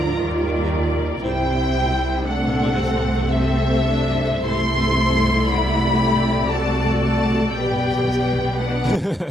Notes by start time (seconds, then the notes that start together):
Already playing: D2 D3 F3 F4 A#4 D5 A#5
0.21 D#2 D#3 G3 A#4 D5
1.22 C2 C3 G3 E4 C5 G5
2.25 A3 D4 A4 C5 F#5
2.77 C4
3.30 C4 A4 E5
3.87 D4
4.43 C2 C3 A3 E4 A4 C6
5.49 F#4 D5 B5
5.98 G4
6.50 F#4 A4 A5
7.01 A5
7.53 B1 B2 G3 G4 B4 G5
8.08 B4
8.60 B3 D4 D5 F#5